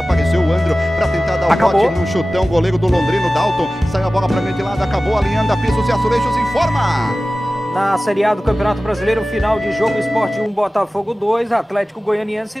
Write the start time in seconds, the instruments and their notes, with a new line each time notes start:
Already playing: fm electric piano B2 B3 D4 A4 E5, string section D4, recorder F#5
0.09 fingered electric bass E2, fm electric piano E3 B3 F#4 G#4, string section E3 F#4 G#4, horn section B3 D4 G#4, recorder E5, kick, closed hi-hat
0.13 fm electric piano D5
0.58 closed hi-hat
1.04 fingered electric bass D2, closed hi-hat
1.49 fm electric piano E3 B3 F#4 G#4, snare, closed hi-hat
1.53 fm electric piano E5
1.95 fingered electric bass F#2, closed hi-hat
2.42 fingered electric bass A1, kick, closed hi-hat
2.88 fingered electric bass B1, fm electric piano B2 B3 D4 A4, horn section F#3 D4 F#4, string section A3 B3 D4, kick, closed hi-hat
2.92 fm electric piano C#5, recorder A5
3.36 closed hi-hat
3.82 fingered electric bass A1, kick, closed hi-hat
4.27 fm electric piano B2 B3 C#4 A4, snare, closed hi-hat
4.31 fm electric piano B4, recorder F#5
4.36 fm electric piano D4
4.75 fingered electric bass C#2, recorder F#5, closed hi-hat
5.22 fingered electric bass A1, recorder A5, kick, closed hi-hat
5.66 fingered electric bass B1, fm electric piano B2 B3 D4 A4, horn section F#3 D4 F#4, recorder B5, kick, closed hi-hat
5.71 fm electric piano C#5
6.15 closed hi-hat
6.61 fingered electric bass A1, closed hi-hat
7.06 fm electric piano B2 B3 D4 A4
7.11 fm electric piano B4
8.45 fingered electric bass B1, fm electric piano B2 B3 D4 A4, string section A3 B3 D4, kick, crash
8.49 fm electric piano D5
8.94 recorder D5, closed hi-hat
9.40 fingered electric bass D2, recorder E5, kick, closed hi-hat
9.85 fingered electric bass B1, fm electric piano B2 B3 C#4 A4, cross-stick, closed hi-hat
9.90 fm electric piano B4
9.94 fm electric piano D4
10.32 closed hi-hat